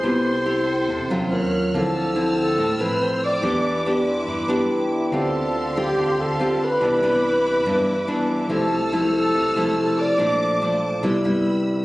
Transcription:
<<
  \new Staff \with { instrumentName = "String section" } { \time 4/4 \key c \major \tempo 4 = 142 <a' c'' g''>2. <des'' f''' ges'''>4 | <c' e''' f'''>1 | <b' e'' d'''>1 | <g' f'' c'''>1 |
<b' e'' d'''>1 | <a' e''' f'''>1 | <a'' d'''>2 <b'' e'''>2 | }
  \new Staff \with { instrumentName = "Violin section" } { \time 4/4 \key c \major c'''2.~ c'''8 r8 | a''4. a''4 b''8 c'''8 d'''8~ | d'''4. r2 r8 | a''4. g''4 a''4 b''8~ |
b''2.~ b''8 r8 | a''4. a''4. a''8 d'''8~ | d'''4. r2 r8 | }
  \new Staff \with { instrumentName = "Alto flute" } { \time 4/4 \key c \major c''2.~ c''8 r8 | a'4. a'4 b'8 c''8 d''8~ | d''4. r2 r8 | a'4. g'4 a'4 b'8~ |
b'2.~ b'8 r8 | a'4. a'4. a'8 d''8~ | d''4. r2 r8 | }
  \new Staff \with { instrumentName = "Vibraphone" } { \time 4/4 \key c \major << { r1 | r1 | r4. c'''8 b''8. a''16 g''8 e''8 | r1 |
r1 | r1 | r1 | } \\ { <c' e' g' a'>2. <f' bes' des''>4 | <e' a' c''>2~ <e' a' c''>8 <e' a' b'>4. | <e' g' b' d''>2~ <e' g' b' d''>8 <e' g' b' d''>4. | <f' a' c'' d''>1 |
<e' g' b' d''>1 | <e' g' a' c''>2~ <e' g' a' c''>8 <e' g' a' c''>4. | <f' a' c'' d''>2 <e' g' b' d''>2 | } >> }
  \new Staff \with { instrumentName = "Nylon-string guitar" } { \time 4/4 \key c \major << { <b e' g'>8 r8 <e' g'>4 r8 <fis des' f'>4. | <f c' e'>4 <f c' e'>4 r8 <f c' e'>4. | <b d' g'>4 <b d' g'>4. <b d' g'>4. | <c' f' g'>4 r8 <c' f' g'>4. <c' f' g'>8 r8 |
<e b d'>8 <e b d'>4. <e b d'>8 r8 <e b d'>4 | <f a e'>8 r8 <f a e'>4 r8 <f a e'>4. | <f a d'>4 <f a d'>8 r8 <g b e'>8 <g b e'>4. | } \\ { c2 c4 r4 | d2 a,2 | e2 e2 | d2 d2 |
c2 g,2 | c2 c2 | bes,2 c2 | } >> }
  \new Staff \with { instrumentName = "Fingered electric bass" } { \clef bass \time 4/4 \key c \major c,2 e,8 e,16 r16 ees,4 | d,2 a,,8 a,,8 r4 | e,2 g,8 g,8 r4 | d,2 d,8 d,8 r4 |
c,2 g,8 g,8 r4 | c,2 c,8 c,8 r4 | bes,,2 c,8 g,8 r4 | }
>>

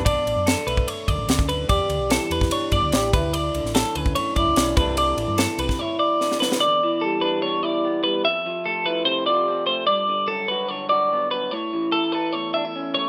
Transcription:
<<
  \new Staff \with { instrumentName = "Clean electric guitar" } { \time 4/4 \key e \dorian \tempo 4 = 147 d''4 a'8 b'8 cis''8 d''4 b'8 | d''4 a'8 b'8 cis''8 d''4 b'8 | d''4 a'8 b'8 cis''8 d''4 b'8 | d''4 a'8 b'8 cis''8 d''4 b'8 |
d''4 a'8 b'8 cis''8 d''4 b'8 | e''4 a'8 b'8 c''8 d''4 c''8 | d''4 a'8 b'8 cis''8 d''4 b'8 | cis''4 a'8 b'8 cis''8 e''4 cis''8 | }
  \new Staff \with { instrumentName = "Clean electric guitar" } { \clef bass \time 4/4 \key e \dorian << { d'4. a2~ a8 | g'2 d'4 g'8 e'8~ | e'4 fis8 cis'4 e'8 cis'8 <e a c' d'>8~ | <e a c' d'>2 e'4. fis8 |
r4 g8 d'4 e'8 b8 g8 | r4 a8 e'4 f'8 c'8 a8 | r4 fis8 fis'4 fis'8 b8 fis8 | r4 a8 a'4 d'16 e'16 cis'8 a8 | } \\ { b,4 d4. fis,8 cis8 d8 | e,4 e4. b,4 d,8~ | d,8 d4. a,4. c8~ | c8 e8 b,8 c8 d,4 d4 |
e,8 e4. b,2 | f,8 f4. c2 | g,8 d4. d2 | a,8 e4. e,2 | } >> }
  \new Staff \with { instrumentName = "Fingered electric bass" } { \clef bass \time 4/4 \key e \dorian b,,16 r16 a,,16 fis,8 r16 b,,8 r8 d,16 a,,16 d,4 | e,16 r16 d,16 b,,8 r16 e,8 r8 g,16 d,16 a,,8 d,8~ | d,8 cis,16 a,,8 r16 d,8 r8 fis,16 cis,16 b,,8 c,8~ | c,8 a,,16 g,8 r16 c,16 r2 r16 |
r1 | r1 | r1 | r1 | }
  \new DrumStaff \with { instrumentName = "Drums" } \drummode { \time 4/4 <bd cymr>8 cymr8 <cymr sn>8 cymr16 bd16 cymr8 <bd cymr>8 <cymr sn>16 bd16 cymr8 | <bd cymr>8 cymr8 <cymr sn>8 cymr16 <bd sn>16 cymr8 <bd cymr>8 <cymr sn>8 <bd cymr>8 | cymr8 cymr16 sn16 <cymr sn>8 cymr16 bd16 cymr8 <bd cymr>8 <cymr sn>8 <bd cymr>8 | cymr8 cymr8 <cymr sn>8 cymr16 <bd sn>16 r4 sn16 sn16 sn16 sn16 |
r4 r4 r4 r4 | r4 r4 r4 r4 | r4 r4 r4 r4 | r4 r4 r4 r4 | }
>>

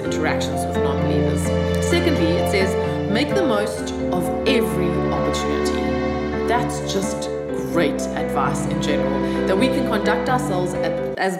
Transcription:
<<
  \new Staff \with { instrumentName = "Marimba" } { \time 4/4 \key c \major \tempo 4 = 129 c''8 r8 f''8 r8 c''8 d''8 r8 a'8 | c''8 r8 f''8 r8 c''8 d''8 r8 a'8 | c''8 r8 fis''8 r8 c''8 d''8 r8 a'8 | c''8 r8 fis''8 r8 c''8 d''8 r8 a'8 |
b'8 r8 e''8 r8 b'8 c''8 r8 g'8 | b'8 r8 e''8 r8 b'8 c''8 r8 g'8 | }
  \new Staff \with { instrumentName = "String section" } { \time 4/4 \key c \major <a' d''>1~ | <a' d''>2.~ <a' d''>8 r8 | <fis' c''>1~ | <fis' c''>2.~ <fis' c''>8 r8 |
<e' b'>1~ | <e' b'>2.~ <e' b'>8 r8 | }
  \new Staff \with { instrumentName = "Marimba" } { \time 4/4 \key c \major f'8 c''8 r8 a'8 d'8 r8 c''8 r8 | f'8 c''8 r8 a'8 d'8 r8 c''8 r8 | fis'8 c''8 r8 a'8 d'8 r8 c''8 r8 | fis'8 c''8 r8 a'8 d'8 r8 c''8 r8 |
g'8 c''8 r8 b'8 d'8 r8 c''8 r8 | g'8 c''8 r8 b'8 d'8 r8 c''8 r8 | }
  \new Staff \with { instrumentName = "Clarinet" } { \time 4/4 \key c \major a'1~ | a'2.~ a'8 r8 | fis'1~ | fis'2.~ fis'8 r8 |
e'1~ | e'2.~ e'8 r8 | }
  \new Staff \with { instrumentName = "Grand piano" } { \time 4/4 \key c \major c'8 c8 r8 a8 d8 r8 a8 r8 | c'8 c8 r8 a8 d8 r8 a8 r8 | c'8 c8 r8 a8 d8 r8 a8 r8 | c'8 c8 r8 a8 d8 r8 a8 r8 |
c'8 c8 r8 b8 d8 r8 b8 r8 | c'8 c8 r8 b8 d8 r8 b8 r8 | }
  \new Staff \with { instrumentName = "Cello" } { \clef bass \time 4/4 \key c \major f,1~ | f,1 | d,1~ | d,1 |
c,1~ | c,1 | }
>>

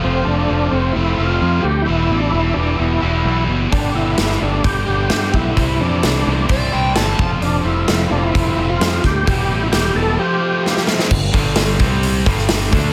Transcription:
<<
  \new Staff \with { instrumentName = "Electric slide guitar" } { \time 4/4 \key f \lydian \tempo 4 = 130 r1 | r1 | r1 | r2 d''8 g''8 a''8. r16 |
r1 | r1 | r1 | }
  \new Staff \with { instrumentName = "Tonewheel organ" } { \time 4/4 \key f \lydian c'8 d'4 c'8 e'8. f'8. g'8 | e'8. d'16 e'8 d'8 e'4. r8 | d'8 e'4 d'8 g'4 g'8 e'8~ | e'8 d'4. r2 |
d'8 e'4 d'16 e'4 f'8. g'8 | g'8. e'16 g'8 a'8 g'4. r8 | r1 | }
  \new Staff \with { instrumentName = "Distorted electric guitar" } { \clef bass \time 4/4 \key f \lydian <f, c f a c' f'>2 <f, c f a c' f'>8 <f, c f a c' f'>4 r8 | <e, b, e g b e'>2~ <e, b, e g b e'>8 <e, b, e g b e'>8 <e, b, e g b e'>4 | <g, d g b d' g'>2~ <g, d g b d' g'>8 <g, d g b d' g'>8 <g, d g b d' g'>4 | <c e g c' e'>2~ <c e g c' e'>8 <c e g c' e'>8 <c e g c' e'>8 <f, c f a c' f'>8~ |
<f, c f a c' f'>2 <f, c f a c' f'>8 <f, c f a c' f'>4 r8 | <e, b, e g b e'>2 <f, c f a c' f'>2 | <g, d>8 <g, d g>4 <c g c'>4 <g, d g>4 <d a d'>8 | }
  \new Staff \with { instrumentName = "Overdriven electric guitar" } { \clef bass \time 4/4 \key f \lydian f8 a8 f8 c'8 a8 c'8 f8 a8 | e8 b8 e8 e'8 b8 e'8 e8 b8 | g8 b8 g8 d'8 b8 d'8 g8 b8 | c8 e8 e8 d'8 c'8 d'8 e8 f8 |
f8 g8 g8 f'8 c'8 f'8 g8 c'8 | e8 g8 e8 b8 f8 f'8 g8 c'8 | <g, d>8 <g, d g>4 <c g c'>4 <g, d g>4 <d a d'>8 | }
  \new Staff \with { instrumentName = "Fingered electric bass" } { \clef bass \time 4/4 \key f \lydian f,,8 f,,8 f,,8 f,,8 f,,8 f,,8 f,8 d,8 | e,,8 a,,8 e,,8 e,,8 e,,8 e,,8 b,,8 fis,,8 | g,,8 g,,8 g,,8 g,,8 g,,8 g,,8 g,8 b,,8 | c,8 f,8 c,8 c,8 c,8 c,8 g,,8 f,,8 |
f,,8 f,,8 f,,8 f,,8 f,,8 f,,8 f,8 d,8 | e,,8 a,,8 e,,8 e,,8 r2 | g,,8 g,,4 c,4 g,,4 d,8 | }
  \new DrumStaff \with { instrumentName = "Drums" } \drummode { \time 4/4 r4 r4 r4 r4 | r4 r4 r4 r4 | <hho bd>4 <hho sn>16 sn8. <hho bd>4 <hho sn>8 bd8 | <hho bd>4 <hho sn>4 <hho bd>4 <hho sn>8 bd8 |
hho4 <hho sn>4 <hho bd>4 <hho sn>8 <bd sn>8 | <hho bd>4 <hho sn>4 r4 sn16 sn16 sn16 sn16 | <cymc bd>8 <hho bd>8 <hho sn>8 <hho bd>8 hho8 <hho bd>16 sn16 <hho sn>8 <hho bd>8 | }
>>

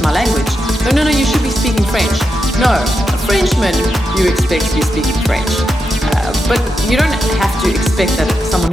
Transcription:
<<
  \new Staff \with { instrumentName = "Ambient pad" } { \time 4/4 \key a \phrygian \tempo 4 = 138 <a e'>1~ | <a e'>1 | d'1~ | d'1 |
e'1 | }
  \new Staff \with { instrumentName = "Acid bass" } { \time 4/4 \key a \phrygian a16 a16 a16 bes16 c'16 bes16 a16 a16 a16 bes16 c'16 bes16 r16 a16 a16 bes16 | c'16 bes16 a16 a16 r16 bes16 c'16 bes16 a16 a16 a16 bes16 c'16 bes16 a16 a16 | a16 bes16 c'16 bes16 a16 a16 a16 bes16 c'16 bes16 a16 a16 a16 bes16 c'16 bes16 | a16 a16 a16 bes16 c'16 bes16 a16 a16 a16 bes16 a16 bes16 r8 e'16 a16 |
a16 a16 a16 bes16 c'16 bes16 a16 a16 a16 bes16 c'16 bes16 a16 a16 a16 bes16 | }
  \new Staff \with { instrumentName = "Sitar" } { \clef bass \time 4/4 \key a \phrygian a16 r16 a16 r16 e8 r16 a2 r16 | g16 r16 g16 r16 e8 r16 g2 r16 | a16 r16 a16 r16 e8 r16 a2 r16 | a16 r16 f16 r16 d8 r16 d2 r16 |
a16 r16 a16 r16 e8 r16 a2 r16 | }
  \new Staff \with { instrumentName = "Analog synth bass" } { \clef bass \time 4/4 \key a \phrygian r16 a,,16 a,,16 a,,16 r16 a,,16 a,,16 a,,16 r16 a,,16 a,,16 a,,16 r16 a,,16 a,,16 a,,16 | r16 g,,16 d,16 d,16 r16 g,,16 g,,16 g,,16 r16 a,,16 a,,16 a,,16 r16 g,,16 g,,16 g,,16 | r16 a,,16 a,,16 a,,16 r16 a,,16 a,,16 a,,16 r16 a,,16 a,,16 a,,16 r16 a,,16 a,,16 a,,16 | r16 g,,16 d,16 d,16 r16 g,,16 g,,16 g,,16 r16 a,,16 a,,16 a,,16 r16 g,,16 g,,16 g,,16 |
r16 a,,16 a,,16 a,,16 r16 a,,16 a,,16 a,,16 r16 a,,16 a,,16 a,,16 r16 a,,16 a,,16 a,,16 | }
  \new DrumStaff \with { instrumentName = "Drums" } \drummode { \time 4/4 <hh bd cymr>16 hh16 <hho ss>16 hh16 <hc hh bd cymr>16 hh16 <hho ss>16 hh16 <hh bd cymr>16 <hh ss>16 hho16 hh16 <hc hh bd cymr>16 <hh ss>16 hho16 hh16 | <hh bd cymr>16 <hh ss>16 hho16 hh16 <hc hh bd cymr ss>16 hh16 hho16 hh16 <hh bd cymr ss>16 hh16 hho16 hh16 <hc hh bd cymr ss>16 hh16 hho16 <hh ss>16 | <hh bd cymr>16 hh16 hho16 <hh ss>16 <hc hh bd cymr>16 hh16 hho16 <hh ss>16 <hh bd cymr>16 hh16 <hho ss>16 hh16 <hc hh bd cymr>16 hh16 <hho ss>16 hh16 | <hh bd cymr>16 hh16 <hho ss>16 hh16 <hc hh bd cymr>16 <hh ss>16 hho16 hh16 <hh bd cymr>16 <hh ss>16 hho16 hh16 <hc hh bd cymr>16 <hh ss>16 hho16 hh16 |
<hh bd cymr>16 hh16 <hho ss>16 hh16 <hc hh bd cymr>16 hh16 <hho ss>16 hh16 <hh bd cymr>16 <hh ss>16 hho16 hh16 <hc hh bd cymr>16 <hh ss>16 hho16 hh16 | }
>>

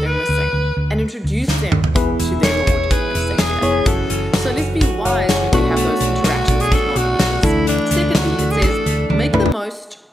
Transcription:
<<
  \new Staff \with { instrumentName = "Alto saxophone" } { \time 4/4 \key b \dorian \tempo 4 = 126 b'4. r2 r8 | r4 cis''4 b'4 gis'4 | a'4. r2 fis'8~ | fis'4 fis'8. gis'16 a'8 fis'4 e'8 |
d'4 fis'8. gis'16 a'4 r4 | }
  \new Staff \with { instrumentName = "FM electric piano" } { \time 4/4 \key b \dorian << { r1 | r1 | r2 r8 <cis'' fis''>8 <gis' cis''>4 | r1 |
r1 | } \\ { r1 | <b e' gis' b'>4. r2 <b e' gis' cis''>8 | <cis' e' fis' a'>4. r2 <b d' fis' a'>8~ | <b d' fis' a'>4 r2 r8 <a d' e' a'>8~ |
<a d' e' a'>4 r2 r8 <a d' e' b'>8 | } >> }
  \new Staff \with { instrumentName = "Clean electric guitar" } { \time 4/4 \key b \dorian r1 | e8 e'8 gis'8 e'8 gis'8 e'8 gis'8 b8 | e8 cis'8 fis'8 cis'8 fis'8 cis'8 fis'8 a8 | a8 d'8 fis'8 d'8 fis'8 d'8 fis'8 e8 |
e8 a8 d'8 a8 d'8 a8 d'8 e8 | }
  \new Staff \with { instrumentName = "Fingered electric bass" } { \clef bass \time 4/4 \key b \dorian d,8 d,8 d,8 d,8. r16 d,8 d,8 dis,8 | e,,8 e,,8 e,,8 e,,8. r16 e,,8 e,,8 f,,8 | fis,,8 fis,,8 fis,,8 fis,,8. r16 fis,,8 fis,,8 b,,8~ | b,,8 b,,8 b,,8 b,,8. r16 b,,8 b,,8 d,8~ |
d,8 d,8 d,8 d,8. r16 d,8 d,8 cis,8 | }
  \new DrumStaff \with { instrumentName = "Drums" } \drummode { \time 4/4 r4 r4 r4 sn8 toml16 tomfh16 | <hh bd>8 hh8 <hh sn>8 <hh bd>8 <hh bd>8 hh8 <hh sn>8 hh8 | <hh bd>8 hh8 <hh sn>8 hh8 <hh bd>8 hh8 <hh sn>8 <hh bd>8 | hh8 hh8 <hh sn>8 <hh bd>16 hh16 <hh bd>8 hh8 <hh sn>8 <hh bd>8 |
hh8 hh8 <hh sn>8 hh8 <hh bd>8 hh8 tommh8 toml16 tomfh16 | }
>>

